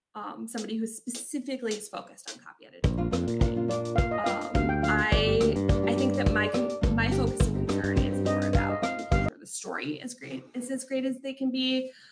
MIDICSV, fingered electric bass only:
0, 0, Header, 1, 2, 480
1, 0, Start_track
1, 0, Key_signature, -2, "major"
1, 0, Tempo, 569801
1, 482, Time_signature, 4, 2, 24, 8
1, 7823, End_track
2, 0, Start_track
2, 0, Title_t, "Fingered electric bass"
2, 0, Program_c, 0, 33
2, 2394, Note_on_c, 0, 34, 99
2, 2582, Note_off_c, 0, 34, 0
2, 2631, Note_on_c, 0, 41, 77
2, 2732, Note_off_c, 0, 41, 0
2, 2756, Note_on_c, 0, 46, 62
2, 3507, Note_off_c, 0, 46, 0
2, 3834, Note_on_c, 0, 38, 80
2, 4209, Note_off_c, 0, 38, 0
2, 4318, Note_on_c, 0, 31, 85
2, 4504, Note_off_c, 0, 31, 0
2, 4557, Note_on_c, 0, 38, 68
2, 4655, Note_off_c, 0, 38, 0
2, 4681, Note_on_c, 0, 43, 77
2, 5431, Note_off_c, 0, 43, 0
2, 5758, Note_on_c, 0, 31, 84
2, 6132, Note_off_c, 0, 31, 0
2, 6241, Note_on_c, 0, 31, 93
2, 6427, Note_off_c, 0, 31, 0
2, 6481, Note_on_c, 0, 43, 76
2, 6579, Note_off_c, 0, 43, 0
2, 6601, Note_on_c, 0, 43, 74
2, 7352, Note_off_c, 0, 43, 0
2, 7681, Note_on_c, 0, 31, 85
2, 7823, Note_off_c, 0, 31, 0
2, 7823, End_track
0, 0, End_of_file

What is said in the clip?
um, somebody who specifically is focused on copy editing and proofreading. Um, I I think that my con- my focus and concern is more about making sure the story is great is as great as they can be,